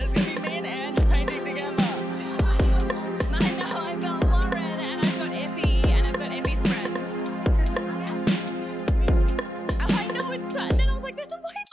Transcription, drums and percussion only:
0.16 snare
0.37 cross-stick, closed hi-hat
0.47 cross-stick
0.77 closed hi-hat
0.97 kick
1.18 closed hi-hat
1.28 cross-stick
1.58 open hi-hat
1.78 snare
1.99 closed hi-hat
2.39 kick, closed hi-hat
2.60 kick
2.80 closed hi-hat
2.90 cross-stick
3.20 kick, cross-stick, open hi-hat
3.31 closed hi-hat
3.41 snare
3.61 cross-stick, closed hi-hat
3.71 cross-stick
4.01 closed hi-hat
4.22 kick
4.42 closed hi-hat
4.52 cross-stick
4.83 open hi-hat
5.03 snare
5.23 closed hi-hat
5.64 kick, closed hi-hat
5.84 kick
6.04 closed hi-hat
6.14 cross-stick
6.45 kick, cross-stick, open hi-hat
6.65 snare
6.85 cross-stick, closed hi-hat
6.96 cross-stick
7.26 closed hi-hat
7.46 kick
7.66 closed hi-hat
7.77 cross-stick
8.07 open hi-hat
8.27 snare
8.47 closed hi-hat
8.88 kick, closed hi-hat
9.08 kick
9.28 closed hi-hat
9.39 cross-stick
9.69 kick, cross-stick, open hi-hat
9.79 closed hi-hat
9.89 snare
10.10 cross-stick, closed hi-hat
10.20 cross-stick
10.50 closed hi-hat
10.70 kick, open hi-hat

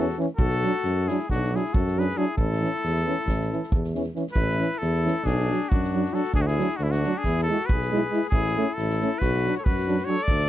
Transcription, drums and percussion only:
0.09 snare
0.20 snare
0.39 kick
0.49 snare
0.62 snare
0.73 snare
0.83 snare
1.08 snare
1.19 snare
1.30 kick, snare
1.44 snare
1.55 snare
1.65 snare
1.74 kick
1.87 snare
2.00 snare
2.10 snare
2.20 snare
2.38 kick
2.53 snare
2.64 snare
2.74 snare
2.85 snare
2.96 snare
3.10 snare
3.19 snare
3.28 kick, snare
3.41 snare
3.52 snare
3.63 snare
3.72 kick
3.84 snare
3.95 snare
4.03 snare
4.15 snare
4.27 snare
4.36 kick
4.49 snare
4.62 snare
4.71 snare
4.81 snare
4.93 snare
5.07 snare
5.26 kick, snare
5.40 snare
5.52 snare
5.62 snare
5.72 kick
5.84 snare
6.05 snare
6.14 snare
6.24 snare
6.34 kick
6.47 snare
6.59 snare
6.69 snare
6.79 snare
6.91 snare
7.04 snare
7.24 kick, snare
7.38 snare
7.50 snare
7.60 snare
7.69 kick
7.82 snare
7.94 snare
8.13 snare
8.22 snare
8.32 kick
8.46 snare
8.78 snare
8.90 snare
9.01 snare
9.22 kick, snare
9.34 snare
9.46 snare
9.55 snare
9.66 kick
9.78 snare
9.88 snare
9.98 snare
10.07 snare
10.18 snare
10.28 kick
10.40 snare

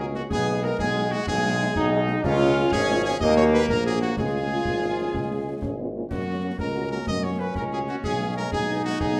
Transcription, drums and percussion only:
0.14 snare
0.30 concert bass drum, snare, crash
0.79 concert bass drum, snare
1.27 concert bass drum, snare
1.76 concert bass drum, snare
2.07 snare
2.24 concert bass drum, snare, crash
2.72 concert bass drum, snare
3.21 concert bass drum, snare
3.69 concert bass drum, snare
4.01 snare
4.17 concert bass drum, snare, crash
4.65 concert bass drum, snare
5.14 concert bass drum, snare
5.62 concert bass drum, snare
6.11 concert bass drum, snare, crash
6.58 concert bass drum, snare
7.07 concert bass drum, snare
7.55 concert bass drum, snare
7.88 snare
8.04 concert bass drum, snare, crash
8.52 concert bass drum, snare
9.00 concert bass drum, snare

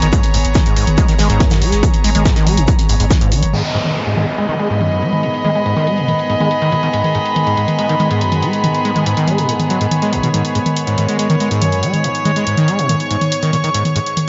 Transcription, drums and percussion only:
0.02 closed hi-hat
0.13 kick, closed hi-hat, shaker
0.23 closed hi-hat, mid tom
0.34 open hi-hat, shaker
0.45 closed hi-hat
0.54 kick, snare, closed hi-hat, mid tom, shaker
0.66 closed hi-hat
0.77 open hi-hat, shaker
0.87 closed hi-hat, mid tom
0.98 kick, closed hi-hat, shaker
1.08 closed hi-hat
1.19 snare, open hi-hat, mid tom, shaker
1.30 closed hi-hat
1.40 kick, snare, closed hi-hat, shaker
1.50 snare, closed hi-hat, mid tom, shaker
1.62 open hi-hat
1.72 snare, closed hi-hat, shaker
1.83 kick, closed hi-hat, mid tom, shaker
1.94 closed hi-hat
2.04 open hi-hat, shaker
2.15 closed hi-hat, mid tom
2.25 kick, snare, closed hi-hat, shaker
2.36 snare, closed hi-hat
2.47 open hi-hat, mid tom, shaker
2.57 closed hi-hat
2.68 kick, closed hi-hat, shaker
2.79 closed hi-hat, mid tom
2.89 open hi-hat, shaker
3.00 closed hi-hat
3.10 kick, snare, closed hi-hat, mid tom, shaker
3.21 closed hi-hat
3.32 open hi-hat, shaker
3.43 closed hi-hat, mid tom
3.53 closed hi-hat, mid tom
3.64 closed hi-hat
3.74 closed hi-hat
3.85 closed hi-hat, mid tom
3.96 closed hi-hat
4.06 closed hi-hat
4.17 closed hi-hat, mid tom
4.28 closed hi-hat
4.38 closed hi-hat
4.49 closed hi-hat, mid tom
4.59 closed hi-hat
4.70 closed hi-hat
4.81 closed hi-hat, mid tom
4.91 closed hi-hat
5.02 closed hi-hat
5.13 closed hi-hat, mid tom
5.23 closed hi-hat
5.34 closed hi-hat
5.45 closed hi-hat, mid tom
5.55 closed hi-hat
5.66 closed hi-hat
5.77 closed hi-hat, mid tom
5.87 closed hi-hat
5.98 closed hi-hat
6.08 closed hi-hat, mid tom
6.19 closed hi-hat
6.30 closed hi-hat
6.40 closed hi-hat, mid tom
6.51 closed hi-hat
6.62 closed hi-hat
6.72 closed hi-hat, mid tom
6.83 closed hi-hat
6.93 closed hi-hat
7.04 closed hi-hat, mid tom
7.15 closed hi-hat
7.26 closed hi-hat
7.36 closed hi-hat, mid tom
7.47 closed hi-hat
7.57 closed hi-hat
7.68 closed hi-hat, mid tom
7.79 closed hi-hat
7.89 closed hi-hat
8.00 closed hi-hat, mid tom
8.11 closed hi-hat
8.21 closed hi-hat
8.32 closed hi-hat, mid tom
8.42 closed hi-hat
8.53 closed hi-hat
8.64 closed hi-hat, mid tom
8.74 closed hi-hat
8.85 closed hi-hat
8.96 closed hi-hat, mid tom
9.06 closed hi-hat
9.17 closed hi-hat
9.28 closed hi-hat, mid tom
9.38 closed hi-hat
9.49 closed hi-hat
9.60 closed hi-hat, mid tom
9.70 closed hi-hat
9.81 closed hi-hat
9.91 closed hi-hat, mid tom
10.02 closed hi-hat
10.13 closed hi-hat
10.23 closed hi-hat, mid tom
10.34 closed hi-hat, mid tom
10.45 closed hi-hat
10.55 closed hi-hat
10.66 closed hi-hat, mid tom
10.77 closed hi-hat
10.87 closed hi-hat
10.98 closed hi-hat, mid tom
11.09 closed hi-hat
11.19 closed hi-hat
11.30 closed hi-hat, mid tom
11.40 closed hi-hat
11.51 closed hi-hat
11.62 closed hi-hat, mid tom
11.72 closed hi-hat
11.83 closed hi-hat
11.94 closed hi-hat, mid tom
12.04 closed hi-hat
12.15 closed hi-hat
12.25 closed hi-hat, mid tom
12.36 closed hi-hat
12.47 closed hi-hat
12.57 closed hi-hat, mid tom
12.68 closed hi-hat
12.79 closed hi-hat
12.89 closed hi-hat, mid tom
13.00 closed hi-hat
13.11 closed hi-hat
13.21 closed hi-hat, mid tom
13.32 closed hi-hat
13.43 closed hi-hat
13.53 closed hi-hat, mid tom
13.64 closed hi-hat
13.74 closed hi-hat
13.85 closed hi-hat, mid tom
13.96 closed hi-hat
14.06 closed hi-hat
14.17 closed hi-hat, mid tom

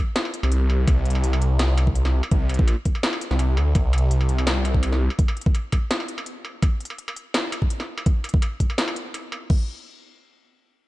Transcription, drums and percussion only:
0.16 snare, closed hi-hat
0.25 struck metal
0.34 closed hi-hat
0.43 struck metal
0.52 closed hi-hat
0.70 struck metal
0.88 kick, closed hi-hat, struck metal
1.06 closed hi-hat
1.10 closed hi-hat
1.15 struck metal
1.24 closed hi-hat
1.33 struck metal
1.42 closed hi-hat
1.59 snare, closed hi-hat, struck metal
1.78 closed hi-hat, struck metal
1.87 kick
1.95 closed hi-hat
2.05 snare, struck metal
2.23 struck metal
2.31 kick, closed hi-hat
2.49 closed hi-hat, struck metal
2.54 closed hi-hat
2.59 kick
2.68 closed hi-hat, struck metal
2.85 kick, closed hi-hat
2.95 struck metal
3.03 snare, closed hi-hat
3.13 struck metal
3.21 closed hi-hat
3.31 snare
3.39 closed hi-hat, struck metal
3.57 struck metal
3.75 kick, closed hi-hat, struck metal
3.93 closed hi-hat, struck metal
3.98 closed hi-hat
4.11 closed hi-hat
4.21 struck metal
4.29 closed hi-hat
4.38 struck metal
4.47 snare, closed hi-hat
4.65 closed hi-hat, struck metal
4.74 kick
4.83 closed hi-hat, struck metal
4.92 snare
5.10 struck metal
5.19 kick, closed hi-hat
5.28 struck metal
5.37 closed hi-hat
5.41 closed hi-hat
5.46 kick
5.55 closed hi-hat, struck metal
5.72 kick, closed hi-hat, struck metal
5.91 snare, closed hi-hat
6.00 struck metal
6.08 closed hi-hat
6.18 struck metal
6.26 closed hi-hat
6.45 struck metal
6.62 kick, closed hi-hat, struck metal
6.80 closed hi-hat
6.85 closed hi-hat
6.90 struck metal
6.98 closed hi-hat
7.08 struck metal
7.16 closed hi-hat
7.34 snare, closed hi-hat, struck metal
7.52 closed hi-hat, struck metal
7.62 kick
7.70 closed hi-hat
7.80 snare, struck metal
7.98 struck metal
8.06 kick, closed hi-hat
8.24 closed hi-hat, struck metal
8.29 closed hi-hat
8.34 kick
8.42 closed hi-hat, struck metal
8.60 kick, closed hi-hat
8.70 struck metal
8.78 snare, closed hi-hat
8.88 struck metal
8.96 closed hi-hat
9.14 closed hi-hat, struck metal
9.32 struck metal
9.50 kick, crash

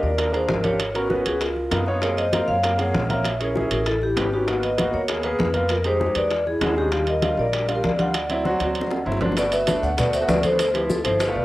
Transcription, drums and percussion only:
0.04 high conga
0.18 high bongo, high conga, high timbale
0.34 high conga, high timbale
0.49 high bongo, low bongo, high conga, low timbale
0.64 high conga, high timbale
0.80 high bongo, high conga, high timbale
0.94 high bongo, high conga, high timbale
1.10 high bongo, high conga
1.25 high conga, high timbale
1.41 high bongo, high conga, high timbale
1.56 high bongo, high conga
1.71 high bongo, low bongo, high conga, high timbale
1.86 high bongo
2.02 high bongo, high conga, high timbale
2.17 high conga, high timbale
2.33 high bongo, high conga, high timbale
2.48 high conga
2.63 high bongo, high conga, high timbale
2.79 high conga, high timbale
2.94 high bongo, low bongo, high conga, low timbale
3.10 high conga, high timbale
3.24 high bongo, high conga, high timbale
3.40 high bongo, high conga, high timbale
3.56 high bongo, high conga
3.71 high conga, high timbale
3.86 high bongo, high conga, high timbale
4.02 high bongo, high conga
4.17 high bongo, low bongo, high conga, high timbale, low timbale
4.32 high bongo
4.48 high bongo, high conga, high timbale
4.63 high conga, high timbale
4.78 high bongo, high conga, high timbale
4.95 high conga
5.08 high bongo, high conga, high timbale
5.23 high conga, high timbale
5.39 high bongo, low bongo, high conga, low timbale
5.54 high conga, high timbale
5.69 high bongo, high conga, high timbale
5.84 high bongo, high conga, high timbale
6.01 high bongo, high conga
6.15 high conga, high timbale
6.31 high bongo, high conga, high timbale
6.47 high bongo, high conga
6.61 high bongo, low bongo, high conga, high timbale, low timbale
6.77 high bongo
6.92 high bongo, high conga, high timbale
7.07 high conga, high timbale
7.22 high bongo, high conga, high timbale
7.38 high conga
7.53 high bongo, high conga, high timbale
7.69 high conga, high timbale
7.84 high bongo, low bongo, high conga
7.99 high conga, high timbale
8.14 high bongo, high conga, high timbale
8.30 high bongo, high conga, high timbale
8.45 high bongo, high conga
8.60 high bongo, high conga, high timbale
8.75 high conga, high timbale
8.81 low bongo
8.91 high bongo, high conga, high timbale
9.07 high conga
9.12 low bongo
9.21 low bongo, high conga, low timbale
9.32 low bongo
9.37 high bongo, high conga, high timbale, maracas
9.52 high conga, high timbale, maracas
9.67 high bongo, high conga, high timbale, maracas
9.83 high conga, maracas
9.98 high bongo, high conga, low conga, high timbale, maracas
10.13 high conga, high timbale, maracas
10.29 high bongo, low bongo, high conga, low timbale, maracas
10.43 high conga, high timbale, maracas
10.59 high bongo, high conga, high timbale, maracas
10.74 high bongo, high conga, high timbale
10.90 high bongo, high conga, maracas
11.05 high conga, high timbale, maracas
11.20 high bongo, high conga, high timbale, maracas
11.36 high bongo, high conga

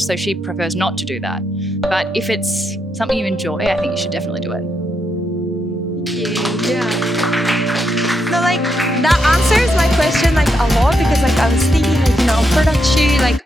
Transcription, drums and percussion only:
9.11 kick, crash, ride, tambourine
9.23 tambourine
9.33 ride, tambourine
9.45 ride, tambourine
9.56 snare, clap, ride, tambourine, high conga
9.68 tambourine
9.79 ride, tambourine, low conga
9.91 snare, tambourine
10.01 ride, tambourine
10.14 tambourine, high conga, low conga
10.24 kick, ride, tambourine
10.36 kick, tambourine
10.47 snare, clap, ride, tambourine
10.59 tambourine
10.70 snare, ride, tambourine, high conga
10.82 kick, tambourine
10.92 kick, ride, tambourine
11.05 tambourine
11.15 ride, tambourine
11.27 snare, tambourine
11.37 snare, clap, ride, tambourine, high conga
11.50 ride, tambourine
11.60 ride, tambourine, low conga
11.73 kick, tambourine
11.83 ride, tambourine
11.95 tambourine, high conga, low conga
12.06 kick, ride, tambourine
12.18 snare, tambourine
12.29 clap, open hi-hat, tambourine
12.41 snare, tambourine
12.51 snare, ride, tambourine, high conga
12.63 kick, tambourine
12.74 kick, ride, tambourine
12.86 tambourine
12.97 ride, tambourine
13.09 ride, tambourine
13.20 snare, clap, ride, tambourine, high conga
13.32 tambourine

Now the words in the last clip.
So she prefers not to do that. Mm. But if it's something you enjoy, I think you should definitely do it. Thank you. Yeah. No, like that answers my question like a lot because like I was thinking like you know a product shoot like